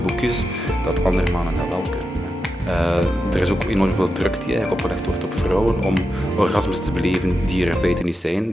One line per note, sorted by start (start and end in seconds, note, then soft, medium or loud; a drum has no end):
0.00 0.40 F1 loud
0.00 0.37 D#3 medium
0.00 0.66 D#3 medium
0.00 0.38 G3 medium
0.00 0.66 G3 medium
0.00 0.39 A#3 medium
0.00 0.66 A#3 medium
0.00 0.40 F4 medium
0.00 0.65 F4 medium
0.00 0.36 A#4 medium
0.09 0.70 F4 medium
0.09 finger snap medium
0.09 kick loud
0.09 closed hi-hat medium
0.09 claves medium
0.09 shaker soft
0.25 shaker soft
0.38 0.62 F2 medium
0.38 low conga medium
0.38 shaker medium
0.54 closed hi-hat soft
0.54 claves medium
0.54 shaker soft
0.64 0.99 A#1 medium
0.64 1.51 D3 medium
0.64 1.52 A#3 medium
0.64 kick loud
0.64 closed hi-hat medium
0.69 1.53 C4 medium
0.69 1.53 A4 loud
0.69 1.54 A4 loud
0.69 shaker soft
0.97 1.57 F1 medium
0.97 shaker medium
1.13 closed hi-hat soft
1.13 claves medium
1.13 shaker soft
1.26 finger snap loud
1.26 kick loud
1.26 closed hi-hat medium
1.26 shaker soft
1.43 shaker soft
1.53 1.68 A#2 medium
1.53 2.98 D3 medium
1.53 2.99 A#3 medium
1.53 shaker medium
1.57 3.00 C4 medium
1.57 3.02 A5 medium
1.72 closed hi-hat soft
1.72 shaker soft
1.85 2.94 A#4 medium
1.85 kick loud
1.85 closed hi-hat medium
1.85 shaker soft
2.01 closed hi-hat soft
2.01 shaker soft
2.15 2.55 F2 medium
2.15 shaker medium
2.31 shaker soft
2.44 finger snap loud
2.44 kick loud
2.44 closed hi-hat medium
2.44 shaker soft
2.60 2.71 A#1 loud
2.74 2.98 D2 medium
2.74 shaker medium
2.89 closed hi-hat soft
2.89 shaker soft
2.98 3.86 D3 medium
2.98 3.87 A#3 medium
2.98 3.04 D5 medium
3.02 3.34 A#1 loud
3.02 3.88 C4 medium
3.02 3.89 A4 medium
3.02 4.18 C5 loud
3.02 kick medium
3.02 closed hi-hat medium
3.02 shaker soft
3.33 3.92 F1 medium
3.33 shaker medium
3.48 closed hi-hat soft
3.48 claves medium
3.48 shaker soft
3.61 finger snap loud
3.61 kick loud
3.61 closed hi-hat medium
3.61 shaker soft
3.77 shaker soft
3.90 4.04 A#2 loud
3.90 4.14 D3 medium
3.90 4.15 A#3 medium
3.90 4.15 C4 medium
3.90 4.16 A#4 medium
3.90 shaker medium
4.07 closed hi-hat soft
4.07 shaker soft
4.20 4.77 D5 loud
4.20 kick loud
4.20 closed hi-hat medium
4.20 shaker soft
4.36 closed hi-hat soft
4.36 shaker soft
4.50 4.90 A#1 medium
4.50 shaker medium
4.63 4.78 D3 medium
4.63 4.79 A#3 medium
4.63 4.80 C4 medium
4.63 4.80 C5 medium
4.63 claves medium
4.63 shaker soft
4.79 5.41 F4 medium
4.79 finger snap loud
4.79 kick loud
4.79 closed hi-hat medium
4.79 shaker soft
4.94 5.06 F2 loud
5.08 5.21 F2 medium
5.08 shaker medium
5.24 closed hi-hat soft
5.24 shaker soft
5.35 5.69 F1 loud
5.35 6.21 D#3 medium
5.35 6.22 G3 medium
5.35 kick loud
5.35 closed hi-hat medium
5.35 shaker soft
5.39 6.24 A#3 medium
5.39 6.25 F4 loud
5.39 6.24 A4 medium
5.68 6.27 C2 loud
5.68 shaker medium
5.83 closed hi-hat soft
5.83 claves medium
5.83 shaker soft
5.97 finger snap medium
5.97 kick loud
5.97 closed hi-hat medium
5.97 shaker soft
6.13 shaker soft
6.23 6.39 F2 loud
6.23 7.68 D#3 medium
6.23 7.70 G3 medium
6.23 shaker medium
6.27 7.71 A#3 medium
6.27 7.72 F4 medium
6.41 closed hi-hat soft
6.41 shaker soft
6.55 7.71 A#4 loud
6.55 kick loud
6.55 closed hi-hat medium
6.55 shaker medium
6.71 closed hi-hat soft
6.71 shaker soft
6.86 7.25 C2 medium
6.86 shaker medium
7.01 shaker soft
7.14 finger snap loud
7.14 kick loud
7.14 closed hi-hat medium
7.14 shaker soft
7.30 7.41 F1 loud
7.44 7.68 A#1 medium
7.44 shaker medium
7.60 closed hi-hat soft
7.60 shaker soft
7.71 8.01 F1 loud
7.71 8.01 D#3 medium
7.71 8.01 G3 medium
7.71 kick loud
7.71 closed hi-hat medium
7.71 shaker soft
7.75 8.01 A#3 medium
7.75 8.01 F4 medium
7.75 8.01 C5 loud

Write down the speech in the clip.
boekjes dat andere mannen dat wel kunnen. Hè. Uh, er is ook enorm veel druk die eigenlijk opgelegd wordt op vrouwen om orgasmes te beleven die er in feite niet zijn.